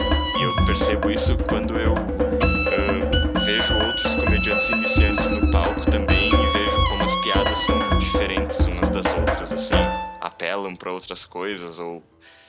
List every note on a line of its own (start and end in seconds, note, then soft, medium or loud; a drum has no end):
0.00 0.36 B5 medium
0.00 cowbell medium
0.00 djembe tone medium
0.00 high conga medium
0.00 djembe bass medium
0.11 bombo rim loud
0.11 djembe slap medium
0.11 high conga soft
0.11 djembe bass medium
0.25 djembe tone medium
0.34 0.81 C#6 medium
0.34 cowbell soft
0.34 high conga medium
0.48 djembe slap soft
0.48 high conga soft
0.58 bombo rim loud
0.58 bombo low loud
0.58 djembe slap soft
0.58 low conga medium
0.58 djembe bass medium
0.70 high conga medium
0.70 djembe tone medium
0.80 bombo rim soft
0.80 cowbell medium
0.80 djembe slap medium
0.80 djembe tone medium
0.92 djembe tone medium
0.92 high conga soft
1.02 bombo rim loud
1.02 djembe slap soft
1.02 high conga medium
1.02 djembe tone medium
1.16 cowbell medium
1.16 djembe tone medium
1.16 high conga soft
1.26 bombo rim soft
1.26 bombo low loud
1.26 djembe bass medium
1.39 djembe slap medium
1.39 djembe tone medium
1.49 bombo rim loud
1.49 cowbell medium
1.49 djembe slap soft
1.49 high conga medium
1.49 djembe tone medium
1.49 low conga medium
1.63 djembe tone medium
1.73 djembe slap soft
1.73 djembe tone medium
1.84 bombo low medium
1.84 cowbell soft
1.84 djembe tone medium
1.84 low conga soft
1.84 djembe bass medium
1.96 bombo rim loud
1.96 djembe slap medium
1.96 low conga soft
2.07 bombo rim soft
2.07 djembe tone medium
2.07 low conga medium
2.09 djembe tone medium
2.19 cowbell medium
2.19 djembe slap soft
2.19 high conga medium
2.19 djembe tone medium
2.31 bombo rim soft
2.31 high conga medium
2.31 djembe tone medium
2.41 2.85 E6 loud
2.41 bombo rim loud
2.41 bombo low loud
2.41 djembe tone medium
2.41 djembe bass medium
2.41 low conga medium
2.54 bombo rim soft
2.54 high conga medium
2.54 djembe tone medium
2.64 bombo rim soft
2.64 cowbell medium
2.64 high conga soft
2.77 bombo rim soft
2.77 djembe tone medium
2.87 bombo rim loud
2.87 djembe slap soft
2.87 high conga medium
2.87 djembe tone medium
3.01 cowbell medium
3.01 djembe slap soft
3.01 djembe tone medium
3.11 3.23 F#6 loud
3.11 bombo low loud
3.11 djembe slap soft
3.11 djembe tone medium
3.11 djembe bass medium
3.23 djembe slap medium
3.23 high conga soft
3.23 djembe tone medium
3.35 4.06 F#6 loud
3.35 bombo rim loud
3.35 cowbell medium
3.35 high conga medium
3.35 djembe tone medium
3.35 low conga medium
3.48 bombo rim soft
3.48 djembe slap soft
3.58 bombo rim soft
3.58 djembe slap medium
3.58 high conga soft
3.69 bombo low medium
3.69 cowbell medium
3.69 high conga medium
3.69 djembe tone medium
3.69 djembe bass medium
3.80 bombo rim loud
3.80 djembe slap medium
3.80 high conga soft
3.94 djembe tone medium
4.05 5.87 E6 loud
4.05 cowbell soft
4.05 djembe slap medium
4.05 high conga medium
4.16 high conga soft
4.16 djembe tone medium
4.27 bombo rim loud
4.27 bombo low loud
4.27 low conga medium
4.27 djembe bass medium
4.38 bombo rim soft
4.38 high conga medium
4.50 bombo rim soft
4.50 cowbell medium
4.50 djembe slap medium
4.50 high conga soft
4.62 bombo rim soft
4.62 djembe tone medium
4.73 bombo rim loud
4.73 high conga medium
4.85 cowbell medium
4.85 djembe slap soft
4.96 bombo low loud
4.96 djembe slap soft
4.96 djembe bass medium
4.96 djembe bass loud
5.08 djembe slap medium
5.08 high conga soft
5.08 djembe tone medium
5.18 bombo rim loud
5.18 cowbell medium
5.18 djembe slap medium
5.18 high conga medium
5.18 djembe tone medium
5.18 low conga medium
5.30 bombo rim soft
5.30 djembe slap soft
5.30 djembe tone medium
5.42 bombo rim soft
5.42 high conga soft
5.42 djembe bass loud
5.53 bombo low medium
5.53 high conga medium
5.53 djembe tone medium
5.53 djembe bass medium
5.64 bombo rim loud
5.64 djembe slap medium
5.64 high conga soft
5.77 djembe tone medium
5.87 cowbell medium
5.87 high conga medium
5.87 djembe bass loud
5.99 djembe slap soft
5.99 high conga soft
5.99 djembe tone medium
6.08 6.33 E6 loud
6.08 bombo rim loud
6.08 bombo low loud
6.08 djembe slap medium
6.08 low conga medium
6.08 djembe bass medium
6.21 bombo rim soft
6.21 djembe tone medium
6.21 high conga medium
6.31 6.74 C#6 loud
6.31 bombo rim soft
6.31 cowbell medium
6.31 djembe slap medium
6.31 high conga soft
6.31 djembe bass loud
6.43 bombo rim soft
6.43 djembe tone medium
6.55 bombo rim loud
6.55 djembe slap medium
6.55 djembe slap soft
6.55 high conga medium
6.66 cowbell medium
6.66 djembe tone medium
6.75 6.89 C#6 medium
6.75 bombo low loud
6.75 djembe slap soft
6.75 djembe bass medium
6.87 7.01 B5 medium
6.87 djembe slap medium
6.87 high conga soft
7.00 7.35 C#6 medium
7.00 bombo rim loud
7.00 cowbell medium
7.00 high conga medium
7.00 djembe tone medium
7.00 low conga medium
7.12 bombo rim soft
7.12 djembe slap soft
7.24 bombo rim soft
7.24 high conga soft
7.34 7.69 B5 medium
7.34 bombo low medium
7.34 cowbell soft
7.34 high conga medium
7.34 djembe tone loud
7.34 djembe bass medium
7.46 bombo rim loud
7.46 djembe slap medium
7.46 high conga soft
7.59 djembe tone medium
7.68 8.14 C#6 medium
7.68 cowbell soft
7.68 high conga medium
7.68 djembe tone loud
7.79 djembe slap medium
7.79 djembe slap soft
7.79 high conga soft
7.90 bombo rim loud
7.90 bombo low loud
7.90 high conga soft
7.90 djembe tone loud
7.90 low conga medium
7.90 djembe bass medium
8.02 bombo rim soft
8.02 high conga medium
8.14 bombo rim soft
8.14 djembe slap medium
8.14 djembe tone loud
8.26 bombo rim soft
8.26 djembe slap soft
8.26 high conga soft
8.26 djembe tone medium
8.37 bombo rim loud
8.37 djembe tone loud
8.37 high conga medium
8.49 cowbell medium
8.49 djembe slap soft
8.59 bombo low loud
8.59 djembe tone loud
8.59 djembe bass medium
8.71 bombo rim soft
8.71 djembe slap medium
8.82 bombo rim loud
8.82 cowbell medium
8.82 djembe slap soft
8.82 djembe tone loud
8.82 high conga medium
8.82 djembe tone medium
8.82 low conga medium
8.95 high conga soft
9.05 djembe slap loud
9.17 bombo low medium
9.17 cowbell soft
9.17 high conga medium
9.17 djembe bass medium
9.27 bombo rim loud
9.27 djembe slap loud
9.27 djembe slap medium
9.27 high conga soft
9.40 djembe tone medium
9.51 cowbell soft
9.51 djembe slap soft
9.51 high conga medium
9.62 high conga soft
9.72 9.94 A5 medium
9.72 bombo low medium
9.72 cowbell medium
9.72 djembe slap loud
9.72 low conga medium
9.72 djembe bass medium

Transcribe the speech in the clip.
E uhum. eu percebo isso quando eu uh, vejo outros comediantes iniciantes no palco também e vejo como as piadas são diferentes umas das outras, assim, apelam para outras coisas ou